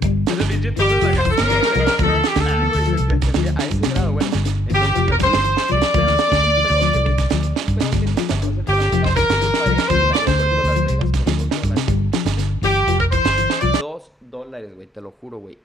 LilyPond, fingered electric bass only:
\new Staff \with { instrumentName = "Fingered electric bass" } { \clef bass \time 4/4 \key g \dorian \tempo 4 = 121 g,,8 r16 g,,8. g,,8 f,,8. g,,8 r16 c,16 r16 | d,8 r16 d,8. d,8 c,8. d,8 r16 g,16 r16 | g,,8 r16 g,,8. g,,8 f,,8. g,,8 r16 c,16 r16 | d,8 r16 d,8. d,8 c,8. d,8 r16 g,16 r16 |
g,,8 r16 g,,8. g,,8 f,,8. g,,8 r16 c,16 r16 | d,8 r16 d,8. d,8 c,8. d,8 r16 g,16 r16 | g,,8 r16 g,,8. g,,8 f,,8. g,,8 r16 c,16 r16 | }